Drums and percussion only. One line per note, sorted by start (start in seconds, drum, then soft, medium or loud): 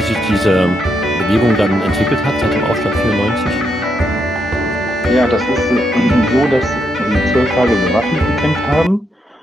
0.16 bodhran medium
0.24 bodhran soft
0.33 bodhran medium
0.52 bodhran soft
0.68 bodhran soft
0.85 bodhran medium
1.04 bodhran soft
1.20 bodhran soft
1.29 bodhran soft
1.37 bodhran medium
1.56 bodhran soft
1.73 bodhran medium
1.89 bodhran medium
2.08 bodhran soft
2.26 bodhran medium
2.34 bodhran soft
2.42 bodhran medium
2.62 bodhran soft
2.79 bodhran soft
2.95 bodhran medium
3.14 bodhran soft
3.30 bodhran medium
3.39 bodhran soft
3.47 bodhran medium
3.66 bodhran soft
3.83 bodhran soft
4.00 bodhran medium
4.19 bodhran soft
4.36 bodhran medium
4.45 bodhran soft
4.52 bodhran medium
4.72 bodhran soft
4.88 bodhran soft
5.05 bodhran medium
5.15 bodhran soft
5.25 bodhran soft
5.41 bodhran medium
5.49 bodhran soft
5.58 bodhran medium
5.77 bodhran soft
5.93 bodhran soft
6.10 bodhran medium
6.20 bodhran soft
6.30 bodhran soft
6.46 bodhran medium
6.55 bodhran soft
6.63 bodhran medium
7.15 bodhran medium
7.25 bodhran soft
7.35 bodhran soft
7.51 bodhran medium
7.59 bodhran soft
7.67 bodhran medium
7.88 bodhran soft
8.04 bodhran medium
8.21 bodhran medium
8.31 bodhran soft
8.40 bodhran soft
8.56 bodhran medium
8.65 bodhran soft
8.72 bodhran medium